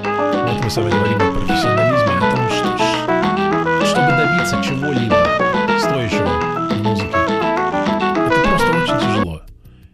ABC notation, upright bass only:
X:1
M:4/4
L:1/8
Q:1/4=207
K:Emix
V:1 name="Upright bass" clef=bass
G,,,3 C,,3 F,,2- | F,,3 C,,3 B,,,2- | B,,,3 B,,3 E,,2- | E,,3 C,,3 F,,2- |
F,,3 B,,,3 E,,2- | E,,3 B,,,3 A,,,2- | A,,,3 E,,3 E,,2- | E,,3 B,,,3 E,,2 |]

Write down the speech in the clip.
Вот мы с вами говорим о профессионализме, о том, что чтобы добиться чего-либо стоящего в музыке, это просто очень тяжело.